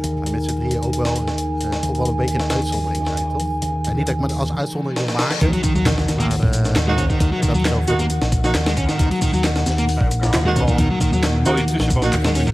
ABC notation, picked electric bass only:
X:1
M:4/4
L:1/16
Q:1/4=134
K:Ebm
V:1 name="Picked electric bass" clef=bass
E,,16 | E,,16 | E,,8 z8 | E,, z2 E,,3 E,,3 B,,,3 E,,3 z |
E,, z2 E,,3 E,,3 B,,,3 E,,3 z | E,, z2 E,,3 E,,3 B,,,3 E,,3 z | E,, z2 E,,3 E,,3 B,,,3 E,,3 z |]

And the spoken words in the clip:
maar met z'n drieën ook wel, eh, ook wel een beetje een uitzondering zijn, toch? En niet dat ik me als uitzondering wil maken, Maar eh, eh, dat we zoveel doen. Ja, ik had, dus, ik had alles bij elkaar. Had ik er wel een, een, een mooie tussenwoning van kunnen